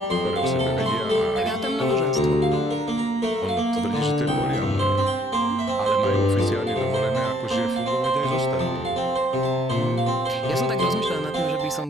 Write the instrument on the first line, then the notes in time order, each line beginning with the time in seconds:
harpsichord
Already playing: G3
0.10 F2 C6
0.36 F5
0.43 C3
0.59 A4
0.78 A3
0.86 C6
1.10 G3 A4
1.36 F5
1.46 A3
1.62 A4
1.80 C3
1.89 C3
2.16 D2 A#5
2.42 F5
2.52 D3
2.71 A#4
2.88 A#3
2.98 A#5
3.22 A3 A#4
3.49 F5
3.57 A#3
3.76 A#4
3.93 D3
4.02 D3
4.27 C2 G5
4.53 E5
4.62 G2
4.79 C5
4.98 C4
5.07 G5
5.32 A#3 C5
5.59 E5
5.68 C4
5.86 C5
6.03 G2
6.14 G2
6.39 F2 A5
6.67 F5
6.76 C3
6.94 C5
7.15 C4
7.24 A5
7.50 A#3 C5
7.76 F5
7.86 C4
8.04 C5
8.23 C3
8.31 C3
8.59 F2 A5
8.85 F5
8.96 C4
9.16 C5
9.33 C3
9.43 A5
9.70 A#2 C5
9.98 F5
10.06 C4
10.25 C5
10.43 C3
10.53 C3
10.79 F2 C6
11.05 C5
11.34 C4 F5
11.60 A5